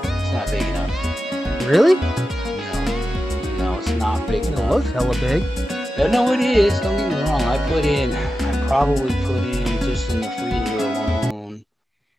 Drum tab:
SH |xx-xxx-xxx-xxx-x|xx-xxx-xxx-xxx-x|xx-xxx-xxx-xxx-x|xx-xxx-xxx-xxx-x|
SD |----o------o----|----o------o----|----o------o----|----o------o----|
BD |o-----o---o-----|o-----o-o-------|o-----o---o-----|o-----o-o-o-----|

SH |xx-xxx-xxx-xxx-x|
SD |----o------o----|
BD |o-----o---o-----|